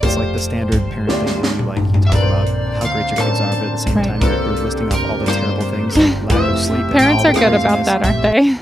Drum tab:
HH |x-x-x-------|x-x-x-x-x-x-|x-x-x-x-x-x-|x-x-x-x-x-x-|
SD |------ooo---|------r-----|----r-r-----|------r-----|
T2 |---------o--|------------|------------|------------|
FT |----------oo|------------|------------|------------|
BD |o---o-------|o---------o-|o---o-----o-|o---------o-|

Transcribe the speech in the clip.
It's like the standard parent thing where you like you talk about how great your kids are, but at the same Right. time you're you're listing off all the terrible things like lack of sleep. Parents and all are good about that, aren't they?